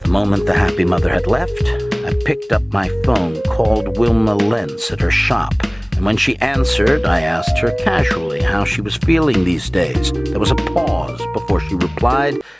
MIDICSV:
0, 0, Header, 1, 5, 480
1, 0, Start_track
1, 0, Tempo, 618557
1, 42, Time_signature, 4, 2, 24, 8
1, 9632, End_track
2, 0, Start_track
2, 0, Title_t, "Vibraphone"
2, 0, Program_c, 0, 11
2, 284, Note_on_c, 0, 68, 96
2, 677, Note_on_c, 0, 70, 90
2, 688, Note_off_c, 0, 68, 0
2, 917, Note_on_c, 0, 71, 93
2, 923, Note_off_c, 0, 70, 0
2, 1004, Note_on_c, 0, 70, 95
2, 1006, Note_off_c, 0, 71, 0
2, 1145, Note_off_c, 0, 70, 0
2, 1158, Note_on_c, 0, 68, 78
2, 1845, Note_off_c, 0, 68, 0
2, 2213, Note_on_c, 0, 70, 88
2, 2603, Note_on_c, 0, 72, 98
2, 2612, Note_off_c, 0, 70, 0
2, 2839, Note_on_c, 0, 73, 101
2, 2846, Note_off_c, 0, 72, 0
2, 2926, Note_on_c, 0, 71, 90
2, 2927, Note_off_c, 0, 73, 0
2, 3080, Note_on_c, 0, 70, 81
2, 3081, Note_off_c, 0, 71, 0
2, 3766, Note_off_c, 0, 70, 0
2, 5086, Note_on_c, 0, 71, 100
2, 5482, Note_on_c, 0, 75, 96
2, 5489, Note_off_c, 0, 71, 0
2, 5702, Note_off_c, 0, 75, 0
2, 5725, Note_on_c, 0, 77, 93
2, 5809, Note_off_c, 0, 77, 0
2, 5813, Note_on_c, 0, 75, 97
2, 5964, Note_off_c, 0, 75, 0
2, 5967, Note_on_c, 0, 71, 86
2, 6650, Note_off_c, 0, 71, 0
2, 7712, Note_on_c, 0, 62, 66
2, 7718, Note_on_c, 0, 63, 62
2, 7724, Note_on_c, 0, 65, 57
2, 7730, Note_on_c, 0, 70, 72
2, 8424, Note_off_c, 0, 62, 0
2, 8427, Note_off_c, 0, 63, 0
2, 8430, Note_off_c, 0, 65, 0
2, 8433, Note_off_c, 0, 70, 0
2, 9391, Note_on_c, 0, 62, 72
2, 9398, Note_on_c, 0, 63, 66
2, 9405, Note_on_c, 0, 65, 66
2, 9410, Note_on_c, 0, 69, 79
2, 9590, Note_off_c, 0, 62, 0
2, 9593, Note_off_c, 0, 63, 0
2, 9596, Note_off_c, 0, 65, 0
2, 9599, Note_off_c, 0, 69, 0
2, 9632, End_track
3, 0, Start_track
3, 0, Title_t, "Hollow-body jazz guitar"
3, 0, Program_c, 1, 26
3, 7731, Note_on_c, 1, 65, 87
3, 7878, Note_off_c, 1, 65, 0
3, 7881, Note_on_c, 1, 67, 77
3, 8122, Note_on_c, 1, 70, 82
3, 8125, Note_off_c, 1, 67, 0
3, 8359, Note_off_c, 1, 70, 0
3, 8362, Note_on_c, 1, 72, 96
3, 8601, Note_off_c, 1, 72, 0
3, 8604, Note_on_c, 1, 74, 95
3, 8685, Note_off_c, 1, 74, 0
3, 8688, Note_on_c, 1, 70, 91
3, 9409, Note_on_c, 1, 69, 85
3, 9427, Note_off_c, 1, 70, 0
3, 9548, Note_off_c, 1, 69, 0
3, 9562, Note_on_c, 1, 67, 77
3, 9632, Note_off_c, 1, 67, 0
3, 9632, End_track
4, 0, Start_track
4, 0, Title_t, "Upright bass"
4, 0, Program_c, 2, 32
4, 42, Note_on_c, 2, 32, 97
4, 375, Note_off_c, 2, 32, 0
4, 440, Note_on_c, 2, 30, 85
4, 715, Note_off_c, 2, 30, 0
4, 759, Note_on_c, 2, 30, 89
4, 1167, Note_off_c, 2, 30, 0
4, 1246, Note_on_c, 2, 35, 91
4, 1578, Note_off_c, 2, 35, 0
4, 1961, Note_on_c, 2, 32, 86
4, 2165, Note_off_c, 2, 32, 0
4, 2204, Note_on_c, 2, 30, 95
4, 2333, Note_off_c, 2, 30, 0
4, 2680, Note_on_c, 2, 32, 91
4, 3283, Note_off_c, 2, 32, 0
4, 3797, Note_on_c, 2, 31, 85
4, 3870, Note_off_c, 2, 31, 0
4, 3882, Note_on_c, 2, 32, 92
4, 4280, Note_off_c, 2, 32, 0
4, 4280, Note_on_c, 2, 30, 85
4, 4555, Note_off_c, 2, 30, 0
4, 4599, Note_on_c, 2, 30, 87
4, 5008, Note_off_c, 2, 30, 0
4, 5086, Note_on_c, 2, 35, 95
4, 5418, Note_off_c, 2, 35, 0
4, 5801, Note_on_c, 2, 32, 90
4, 6005, Note_off_c, 2, 32, 0
4, 6046, Note_on_c, 2, 30, 89
4, 6174, Note_off_c, 2, 30, 0
4, 6520, Note_on_c, 2, 32, 94
4, 6725, Note_off_c, 2, 32, 0
4, 6764, Note_on_c, 2, 34, 103
4, 6967, Note_off_c, 2, 34, 0
4, 7006, Note_on_c, 2, 35, 95
4, 7208, Note_off_c, 2, 35, 0
4, 7246, Note_on_c, 2, 34, 101
4, 7448, Note_off_c, 2, 34, 0
4, 7487, Note_on_c, 2, 35, 93
4, 7688, Note_off_c, 2, 35, 0
4, 7723, Note_on_c, 2, 36, 86
4, 8056, Note_off_c, 2, 36, 0
4, 8121, Note_on_c, 2, 34, 82
4, 8396, Note_off_c, 2, 34, 0
4, 8440, Note_on_c, 2, 34, 85
4, 8848, Note_off_c, 2, 34, 0
4, 8926, Note_on_c, 2, 39, 92
4, 9257, Note_off_c, 2, 39, 0
4, 9632, End_track
5, 0, Start_track
5, 0, Title_t, "Drums"
5, 41, Note_on_c, 9, 36, 108
5, 44, Note_on_c, 9, 42, 75
5, 118, Note_off_c, 9, 36, 0
5, 122, Note_off_c, 9, 42, 0
5, 191, Note_on_c, 9, 42, 41
5, 269, Note_off_c, 9, 42, 0
5, 281, Note_on_c, 9, 42, 79
5, 358, Note_off_c, 9, 42, 0
5, 438, Note_on_c, 9, 42, 50
5, 439, Note_on_c, 9, 36, 90
5, 516, Note_off_c, 9, 42, 0
5, 517, Note_off_c, 9, 36, 0
5, 530, Note_on_c, 9, 42, 94
5, 532, Note_on_c, 9, 38, 102
5, 608, Note_off_c, 9, 42, 0
5, 610, Note_off_c, 9, 38, 0
5, 679, Note_on_c, 9, 42, 48
5, 757, Note_off_c, 9, 42, 0
5, 758, Note_on_c, 9, 36, 89
5, 758, Note_on_c, 9, 42, 76
5, 836, Note_off_c, 9, 36, 0
5, 836, Note_off_c, 9, 42, 0
5, 917, Note_on_c, 9, 42, 41
5, 995, Note_off_c, 9, 42, 0
5, 999, Note_on_c, 9, 42, 60
5, 1076, Note_off_c, 9, 42, 0
5, 1147, Note_on_c, 9, 42, 47
5, 1225, Note_off_c, 9, 42, 0
5, 1232, Note_on_c, 9, 42, 68
5, 1245, Note_on_c, 9, 36, 84
5, 1310, Note_off_c, 9, 42, 0
5, 1322, Note_off_c, 9, 36, 0
5, 1393, Note_on_c, 9, 42, 60
5, 1471, Note_off_c, 9, 42, 0
5, 1484, Note_on_c, 9, 42, 86
5, 1490, Note_on_c, 9, 38, 101
5, 1562, Note_off_c, 9, 42, 0
5, 1568, Note_off_c, 9, 38, 0
5, 1625, Note_on_c, 9, 42, 52
5, 1640, Note_on_c, 9, 36, 94
5, 1703, Note_off_c, 9, 42, 0
5, 1711, Note_on_c, 9, 42, 59
5, 1718, Note_off_c, 9, 36, 0
5, 1789, Note_off_c, 9, 42, 0
5, 1877, Note_on_c, 9, 42, 54
5, 1955, Note_off_c, 9, 42, 0
5, 1960, Note_on_c, 9, 36, 104
5, 1962, Note_on_c, 9, 42, 77
5, 2037, Note_off_c, 9, 36, 0
5, 2039, Note_off_c, 9, 42, 0
5, 2109, Note_on_c, 9, 42, 43
5, 2187, Note_off_c, 9, 42, 0
5, 2197, Note_on_c, 9, 42, 80
5, 2275, Note_off_c, 9, 42, 0
5, 2357, Note_on_c, 9, 42, 53
5, 2358, Note_on_c, 9, 36, 97
5, 2435, Note_off_c, 9, 42, 0
5, 2436, Note_off_c, 9, 36, 0
5, 2446, Note_on_c, 9, 42, 95
5, 2448, Note_on_c, 9, 38, 116
5, 2524, Note_off_c, 9, 42, 0
5, 2526, Note_off_c, 9, 38, 0
5, 2598, Note_on_c, 9, 42, 49
5, 2675, Note_off_c, 9, 42, 0
5, 2675, Note_on_c, 9, 42, 74
5, 2677, Note_on_c, 9, 36, 86
5, 2752, Note_off_c, 9, 42, 0
5, 2755, Note_off_c, 9, 36, 0
5, 2834, Note_on_c, 9, 36, 84
5, 2835, Note_on_c, 9, 42, 43
5, 2911, Note_off_c, 9, 36, 0
5, 2912, Note_off_c, 9, 42, 0
5, 2918, Note_on_c, 9, 42, 66
5, 2995, Note_off_c, 9, 42, 0
5, 3065, Note_on_c, 9, 42, 52
5, 3143, Note_off_c, 9, 42, 0
5, 3151, Note_on_c, 9, 42, 71
5, 3164, Note_on_c, 9, 36, 94
5, 3229, Note_off_c, 9, 42, 0
5, 3242, Note_off_c, 9, 36, 0
5, 3315, Note_on_c, 9, 42, 60
5, 3393, Note_off_c, 9, 42, 0
5, 3408, Note_on_c, 9, 42, 83
5, 3413, Note_on_c, 9, 38, 103
5, 3485, Note_off_c, 9, 42, 0
5, 3491, Note_off_c, 9, 38, 0
5, 3548, Note_on_c, 9, 42, 48
5, 3626, Note_off_c, 9, 42, 0
5, 3636, Note_on_c, 9, 42, 68
5, 3713, Note_off_c, 9, 42, 0
5, 3798, Note_on_c, 9, 42, 49
5, 3876, Note_off_c, 9, 42, 0
5, 3880, Note_on_c, 9, 36, 100
5, 3884, Note_on_c, 9, 42, 76
5, 3957, Note_off_c, 9, 36, 0
5, 3961, Note_off_c, 9, 42, 0
5, 4029, Note_on_c, 9, 42, 47
5, 4107, Note_off_c, 9, 42, 0
5, 4119, Note_on_c, 9, 42, 84
5, 4197, Note_off_c, 9, 42, 0
5, 4278, Note_on_c, 9, 36, 86
5, 4279, Note_on_c, 9, 42, 53
5, 4356, Note_off_c, 9, 36, 0
5, 4356, Note_off_c, 9, 42, 0
5, 4371, Note_on_c, 9, 42, 96
5, 4373, Note_on_c, 9, 38, 111
5, 4449, Note_off_c, 9, 42, 0
5, 4451, Note_off_c, 9, 38, 0
5, 4518, Note_on_c, 9, 42, 48
5, 4596, Note_off_c, 9, 42, 0
5, 4598, Note_on_c, 9, 36, 90
5, 4599, Note_on_c, 9, 42, 79
5, 4675, Note_off_c, 9, 36, 0
5, 4676, Note_off_c, 9, 42, 0
5, 4756, Note_on_c, 9, 42, 44
5, 4834, Note_off_c, 9, 42, 0
5, 4840, Note_on_c, 9, 42, 63
5, 4917, Note_off_c, 9, 42, 0
5, 4988, Note_on_c, 9, 42, 51
5, 5066, Note_off_c, 9, 42, 0
5, 5075, Note_on_c, 9, 42, 75
5, 5085, Note_on_c, 9, 36, 88
5, 5153, Note_off_c, 9, 42, 0
5, 5163, Note_off_c, 9, 36, 0
5, 5238, Note_on_c, 9, 42, 58
5, 5316, Note_off_c, 9, 42, 0
5, 5327, Note_on_c, 9, 42, 91
5, 5333, Note_on_c, 9, 38, 100
5, 5405, Note_off_c, 9, 42, 0
5, 5410, Note_off_c, 9, 38, 0
5, 5468, Note_on_c, 9, 42, 47
5, 5481, Note_on_c, 9, 36, 94
5, 5545, Note_off_c, 9, 42, 0
5, 5553, Note_on_c, 9, 42, 66
5, 5559, Note_off_c, 9, 36, 0
5, 5631, Note_off_c, 9, 42, 0
5, 5719, Note_on_c, 9, 42, 52
5, 5797, Note_off_c, 9, 42, 0
5, 5800, Note_on_c, 9, 36, 99
5, 5803, Note_on_c, 9, 42, 82
5, 5877, Note_off_c, 9, 36, 0
5, 5881, Note_off_c, 9, 42, 0
5, 5951, Note_on_c, 9, 42, 47
5, 6028, Note_off_c, 9, 42, 0
5, 6038, Note_on_c, 9, 42, 77
5, 6116, Note_off_c, 9, 42, 0
5, 6198, Note_on_c, 9, 42, 58
5, 6199, Note_on_c, 9, 36, 89
5, 6208, Note_on_c, 9, 38, 36
5, 6276, Note_off_c, 9, 36, 0
5, 6276, Note_off_c, 9, 42, 0
5, 6286, Note_off_c, 9, 38, 0
5, 6290, Note_on_c, 9, 42, 91
5, 6292, Note_on_c, 9, 38, 105
5, 6368, Note_off_c, 9, 42, 0
5, 6370, Note_off_c, 9, 38, 0
5, 6439, Note_on_c, 9, 42, 48
5, 6517, Note_off_c, 9, 42, 0
5, 6519, Note_on_c, 9, 36, 85
5, 6521, Note_on_c, 9, 42, 72
5, 6597, Note_off_c, 9, 36, 0
5, 6599, Note_off_c, 9, 42, 0
5, 6680, Note_on_c, 9, 42, 37
5, 6758, Note_off_c, 9, 42, 0
5, 6763, Note_on_c, 9, 42, 59
5, 6841, Note_off_c, 9, 42, 0
5, 6909, Note_on_c, 9, 42, 49
5, 6987, Note_off_c, 9, 42, 0
5, 6995, Note_on_c, 9, 42, 69
5, 7006, Note_on_c, 9, 36, 94
5, 7073, Note_off_c, 9, 42, 0
5, 7084, Note_off_c, 9, 36, 0
5, 7157, Note_on_c, 9, 42, 60
5, 7235, Note_off_c, 9, 42, 0
5, 7245, Note_on_c, 9, 42, 88
5, 7251, Note_on_c, 9, 38, 102
5, 7323, Note_off_c, 9, 42, 0
5, 7328, Note_off_c, 9, 38, 0
5, 7387, Note_on_c, 9, 42, 57
5, 7465, Note_off_c, 9, 42, 0
5, 7475, Note_on_c, 9, 42, 70
5, 7552, Note_off_c, 9, 42, 0
5, 7638, Note_on_c, 9, 42, 53
5, 7716, Note_off_c, 9, 42, 0
5, 7720, Note_on_c, 9, 36, 107
5, 7723, Note_on_c, 9, 42, 79
5, 7798, Note_off_c, 9, 36, 0
5, 7801, Note_off_c, 9, 42, 0
5, 7872, Note_on_c, 9, 42, 41
5, 7949, Note_off_c, 9, 42, 0
5, 7960, Note_on_c, 9, 42, 84
5, 8037, Note_off_c, 9, 42, 0
5, 8118, Note_on_c, 9, 42, 48
5, 8119, Note_on_c, 9, 36, 93
5, 8196, Note_off_c, 9, 42, 0
5, 8197, Note_off_c, 9, 36, 0
5, 8209, Note_on_c, 9, 42, 94
5, 8211, Note_on_c, 9, 38, 98
5, 8287, Note_off_c, 9, 42, 0
5, 8289, Note_off_c, 9, 38, 0
5, 8359, Note_on_c, 9, 42, 50
5, 8437, Note_off_c, 9, 42, 0
5, 8438, Note_on_c, 9, 36, 85
5, 8438, Note_on_c, 9, 42, 75
5, 8515, Note_off_c, 9, 42, 0
5, 8516, Note_off_c, 9, 36, 0
5, 8598, Note_on_c, 9, 42, 38
5, 8676, Note_off_c, 9, 42, 0
5, 8679, Note_on_c, 9, 42, 59
5, 8757, Note_off_c, 9, 42, 0
5, 8826, Note_on_c, 9, 42, 45
5, 8903, Note_off_c, 9, 42, 0
5, 8911, Note_on_c, 9, 42, 66
5, 8924, Note_on_c, 9, 36, 97
5, 8989, Note_off_c, 9, 42, 0
5, 9002, Note_off_c, 9, 36, 0
5, 9073, Note_on_c, 9, 42, 53
5, 9151, Note_off_c, 9, 42, 0
5, 9162, Note_on_c, 9, 42, 82
5, 9168, Note_on_c, 9, 38, 98
5, 9240, Note_off_c, 9, 42, 0
5, 9246, Note_off_c, 9, 38, 0
5, 9305, Note_on_c, 9, 42, 49
5, 9320, Note_on_c, 9, 36, 98
5, 9383, Note_off_c, 9, 42, 0
5, 9391, Note_on_c, 9, 42, 62
5, 9397, Note_off_c, 9, 36, 0
5, 9468, Note_off_c, 9, 42, 0
5, 9555, Note_on_c, 9, 42, 48
5, 9632, Note_off_c, 9, 42, 0
5, 9632, End_track
0, 0, End_of_file